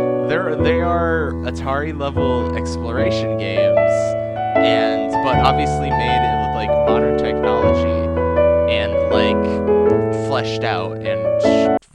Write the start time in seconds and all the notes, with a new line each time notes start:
Already playing: B2 B3 D4 F#4 C#5 D5
0.59 E2 B4
2.16 E2 B4
2.97 A2 C#5
3.56 D5
3.77 E5
4.36 F#5
4.55 C#4 E4 A4 E5
5.13 A5
5.32 D2 F#5
5.91 A5
6.08 F#5
6.68 D5
6.87 A3 D4 F#4 A4
7.43 B4
7.62 E2 C#5
8.17 B4
8.36 D5
8.92 C#5
9.11 G#3 B3 E4 B4
9.67 G#4
9.86 A2 A4
11.05 C#5
11.25 D5
11.43 A3 C#4 E4 A4 E5
11.65 F#5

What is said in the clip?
they're they are Atari level exploration games and but obviously made with like modern technology and like fleshed out and sh-